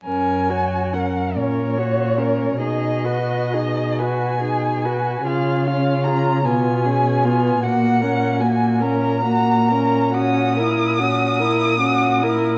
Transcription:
<<
  \new Staff \with { instrumentName = "Violin" } { \time 6/8 \key fis \major \tempo 4. = 48 gis''4 fis''8 cis''4. | dis''4. gis''4. | eis''8 eis''8 ais''8 gis''4. | fis''4 gis''8 ais''4. |
\key fis \mixolydian dis'''2. | }
  \new Staff \with { instrumentName = "Violin" } { \time 6/8 \key fis \major ais'8 cis''8 ais'8 ais'8 cis''8 ais'8 | gis'8 b'8 gis'8 b'8 gis'8 b'8 | gis'8 eis'8 gis'8 eis'8 gis'8 eis'8 | fis'8 ais'8 fis'8 ais'8 fis'8 ais'8 |
\key fis \mixolydian fis'8 ais'8 fis'8 ais'8 fis'8 ais'8 | }
  \new Staff \with { instrumentName = "Viola" } { \time 6/8 \key fis \major cis'8 fis'8 cis'8 cis'8 fis'8 cis'8 | dis'8 fis'8 dis'8 fis'8 dis'8 fis'8 | eis'8 cis'8 eis'8 b8 cis'8 b8 | ais8 cis'8 ais8 cis'8 ais8 cis'8 |
\key fis \mixolydian cis'8 e'8 cis'8 e'8 cis'8 e'8 | }
  \new Staff \with { instrumentName = "Cello" } { \clef bass \time 6/8 \key fis \major fis,4. ais,4. | b,2. | cis4. b,4. | ais,2.~ |
\key fis \mixolydian ais,2. | }
>>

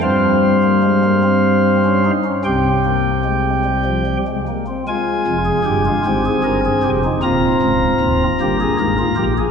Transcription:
<<
  \new Staff \with { instrumentName = "Pipe organ" } { \time 12/8 \key f \minor \tempo 4. = 51 << { f''2. g''2~ g''8 r8 | aes''2. bes''2. | } \\ { c''2. g'2~ g'8 r8 | f'8. aes'16 g'16 f'16 g'16 aes'16 bes'16 aes'16 g'16 ees'16 f'4. g'16 aes'16 bes'16 f'16 g'16 aes'16 | } >> }
  \new Staff \with { instrumentName = "Pipe organ" } { \clef bass \time 12/8 \key f \minor << { c'8. bes16 aes16 bes16 c'8. des'16 ees'16 des'16 c'8 bes8 aes8 g16 f16 g16 aes16 bes16 c'16 | aes4. c'4. c'4. bes4. | } \\ { <g, g>2. <c, c>2~ <c, c>8 r8 | r8 <f,, f,>8 <g,, g,>8 <aes,, aes,>8 <g,, g,>8 <f,, f,>8 <ees,, ees,>8 <des,, des,>8 <ees,, ees,>8 <g,, g,>8 <aes,, aes,>8 <bes,, bes,>8 | } >> }
>>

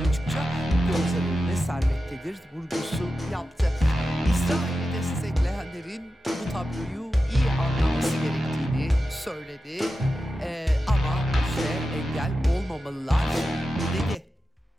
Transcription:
<<
  \new Staff \with { instrumentName = "Distorted electric guitar" } { \clef bass \time 4/4 \key c \minor \tempo 4 = 68 r16 ees,8 f,4 ees,16 r4 r16 ees,8 r16 | r16 ees,8 f,4 ees,16 r4 r16 ees,8 r16 | r16 c,8 ees,4 c,16 r4 r16 c,8 r16 | r16 c,8 ees,4 c,16 r8. ees,8. f,16 g,16 | }
  \new Staff \with { instrumentName = "Picked electric bass" } { \clef bass \time 4/4 \key c \minor r16 ees,,8 f,,4 ees,,16 r4 r16 ees,,8 r16 | r16 ees,,8 f,,4 ees,,16 r4 r16 ees,,8 r16 | r16 c,,8 ees,,4 c,,16 r4 r16 c,,8 r16 | r16 c,,8 ees,,4 c,,16 r8. ees,,8. f,,16 g,,16 | }
  \new DrumStaff \with { instrumentName = "Drums" } \drummode { \time 4/4 <cymc bd>8. bd16 <cymc sn>4 <cymc bd>4 <cymc sn>8 sn8 | <cymc bd>16 bd8 bd16 <cymc sn>4 <cymc bd>4 <cymc sn>8 sn8 | <cymc bd>16 bd8 bd16 <cymc sn>4 <cymc bd>4 <cymc sn>4 | <cymc bd>16 bd8 bd16 <cymc sn>4 <cymc bd>8. bd16 <cymc sn>8 sn16 tomfh16 | }
>>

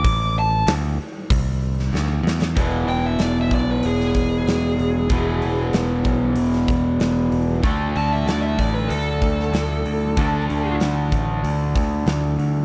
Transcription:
<<
  \new Staff \with { instrumentName = "Lead electric guitar" } { \time 4/4 \key e \mixolydian \tempo 4 = 95 d'''8 a''8 r2. | r8 g''16 e''16 d''16 e''16 d''16 b'16 gis'2~ | gis'4 r2. | r8 a''16 e''16 d''16 e''16 d''16 b'16 a'2~ |
a'4 r2. | }
  \new Staff \with { instrumentName = "Overdriven electric guitar" } { \clef bass \time 4/4 \key e \mixolydian r1 | <e, b, e>1 | <e, b, e>1 | <d a d'>1 |
<d a d'>1 | }
  \new Staff \with { instrumentName = "Picked electric bass" } { \clef bass \time 4/4 \key e \mixolydian a,,4 d,8 r8 c,4 d,8 e,8 | e,,8 e,,8 e,,8 b,,8 e,,8 e,,8 e,,8 e,,8 | e,,8 e,,8 e,,8 b,,8 e,,8 e,,8 e,,8 e,,8 | d,8 d,8 d,8 a,,8 d,8 d,8 d,8 d,8 |
d,8 d,8 d,8 a,,8 d,8 d,8 d,8 d,8 | }
  \new DrumStaff \with { instrumentName = "Drums" } \drummode { \time 4/4 <hho bd>4 <hho sn>4 <hho bd>8. sn16 sn8 sn16 sn16 | <hho bd>8 hho8 <hho sn>8 <hho bd>8 hho16 sn16 <hho bd>8 <hho sn>8 hho8 | <hho bd>8 hho8 <hho sn>8 <hho bd>8 hho16 sn16 <hho bd>8 <hho sn>8 hho8 | <hho bd>8 hho8 <hho sn>8 <hho bd>8 hho8 <hho bd>16 sn16 <hho sn>8 hho8 |
<hho bd>8 hho8 <hho sn>8 <hho bd>8 hho8 <hho bd>8 <hho sn>8 hho8 | }
>>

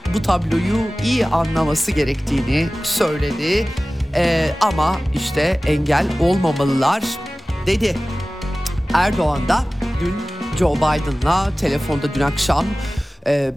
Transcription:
<<
  \new Staff \with { instrumentName = "Overdriven electric guitar" } { \time 4/4 \key aes \mixolydian \tempo 4 = 129 aes16 r8. c'16 aes4 aes'16 ges16 r16 c'8 aes16 r16 | aes16 r8. c'16 aes4 aes'16 aes16 aes16 ges16 c'16 aes16 c'16 | des'16 r8. f'16 des'4 des''16 c'16 r16 ges'8 des'16 r16 | des'16 r8. f'16 des'4 des''16 c'16 r16 ges'8 des'16 r16 |
ges16 r8. bes16 ges4 ges'16 f16 r16 c'8 ges16 r16 | ges16 r8. bes16 ges4 ges'16 f16 r16 c'8 ges16 r16 | aes16 r8. c'16 aes4 aes'16 ges16 r16 c'8 aes16 r16 | }
  \new Staff \with { instrumentName = "Analog synth bass" } { \clef bass \time 4/4 \key aes \mixolydian aes,,4. r8 aes,,4. r8 | aes,,4. r2 c,8 | des,4. r8 des,4. r8 | des,4. r2 r8 |
ges,,4. r8 ges,,4. r8 | ges,,4. r4 aes,,4. | aes,,4. r8 aes,,4. r8 | }
  \new DrumStaff \with { instrumentName = "Drums" } \drummode { \time 4/4 <bd cymr>8 <bd cymr>16 cymr16 <cymr sn>16 sn16 cymr8 cymr16 cymr16 <cymr sn>8 cymr16 <cymr sn>8 cymr16 | <bd cymr>8 cymr16 sn16 <cymr sn>16 bd16 cymr16 sn16 cymr16 sn16 cymr16 bd16 <cymr sn>8 cymr16 cymr16 | <bd cymr>8 <bd cymr>16 cymr16 <cymr sn>16 sn16 cymr8 cymr16 cymr16 cymr16 bd16 <cymr sn>8 cymr16 bd16 | <bd cymr>8 cymr16 sn16 <cymr sn>16 bd16 cymr16 sn16 cymr16 sn8. <cymr sn>8 cymr16 cymr16 |
<bd cymr>8 <bd cymr>16 cymr16 <cymr sn>16 sn16 cymr8 cymr16 cymr16 cymr16 bd16 <cymr sn>8 <cymr sn>16 bd16 | cymr16 <cymr sn>16 bd16 cymr16 <cymr sn>16 bd16 cymr16 sn16 cymr16 sn16 cymr16 bd16 <cymr sn>16 sn16 cymr16 cymr16 | <bd cymr>8 <bd cymr>16 cymr16 <cymr sn>16 sn16 cymr8 cymr16 cymr16 cymr16 bd16 <cymr sn>8 cymr16 bd16 | }
>>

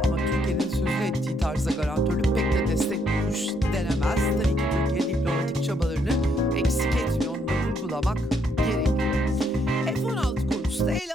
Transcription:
<<
  \new Staff \with { instrumentName = "Horn section" } { \time 4/4 \key c \phrygian \tempo 4 = 109 r1 | r2 r8 <c' aes' c''>16 r8 <c' aes' c''>8. | r1 | r1 |
r1 | }
  \new Staff \with { instrumentName = "Clean electric guitar" } { \time 4/4 \key c \phrygian r16 <aes ees' g' c''>16 <aes ees' g' c''>16 r8. <aes ees' g' c''>8 r2 | r16 <aes ees' g' c''>16 <aes ees' g' c''>16 r8. <aes ees' g' c''>8 r4. <aes ees' g' c''>8 | r16 <bes fes' aes' des''>16 <bes fes' aes' des''>16 r8. <bes fes' aes' des''>8 r2 | r16 <bes ees' g' c''>16 <bes ees' g' c''>16 r8. <bes ees' g' c''>8 r4. <bes ees' g' c''>8 |
r16 <c' ees' g' c''>16 <c' ees' g' c''>16 r8. <c' ees' g' c''>8 r2 | }
  \new Staff \with { instrumentName = "Tine electric piano" } { \time 4/4 \key c \phrygian <aes c' ees' g' c''>4. r2 <aes c' ees' g' c''>8 | <aes c' ees' g' bes' c''>4. r2 <aes c' ees' g' c''>8 | <bes des' fes' aes' des''>4. r4. <ces' des' fes' aes' des''>8 <ces' des' fes' aes' des''>8 | <bes c' ees' g' c''>4. r2 <bes c' ees' g' ees''>8 |
<aes c' ees' g' c''>4. r2 <aes c' ees' g' c''>8 | }
  \new Staff \with { instrumentName = "Fingered electric bass" } { \clef bass \time 4/4 \key c \phrygian c,8 c,8 r16 c,16 c8 c8 r16 c,16 r8 bes,,8 | c,8. bes,,16 r8 aes,,8 r8 g,,8 c,8 c,8 | des,8 des,8 r16 des,16 des8 des8 r16 des,16 des,8 bes,,8 | c,8. aes,,16 r8 g,,8 r8 bes,,8 bes,,8 bes,,8 |
c,8 c,8 r16 c,16 c8 c8 r16 c,16 r8 bes,,8 | }
  \new DrumStaff \with { instrumentName = "Drums" } \drummode { \time 4/4 <hh bd>16 hh16 hh16 <hh sn>16 sn16 hh16 hho16 hh16 hh16 hh16 <hh bd>16 <hh sn>16 sn16 <hh bd>16 hh16 hh16 | <hh bd>16 hh16 <hh bd>16 <hh sn>16 sn16 <hh sn>16 hho16 hh16 hh16 hh16 <hh bd>16 <hh sn>16 sn16 <hh bd>16 <hh bd>16 hh16 | <hh bd>16 hh16 hh16 hh16 sn16 <hh sn>16 hho16 hh16 hh16 hh16 <hh bd>16 <hh sn>16 sn16 <hh bd>16 hh16 hh16 | <hh bd>16 hh16 <hh bd>16 hh16 sn16 hh16 hho16 hh16 hh16 hh16 <hh bd>16 hh16 sn16 <hh bd>16 <hh bd>16 hh16 |
<hh bd>16 hh16 hh16 hh16 sn16 <hh sn>16 hho16 hh16 hh16 hh16 <hh bd>16 hh16 sn16 <hh bd>16 hh16 hh16 | }
>>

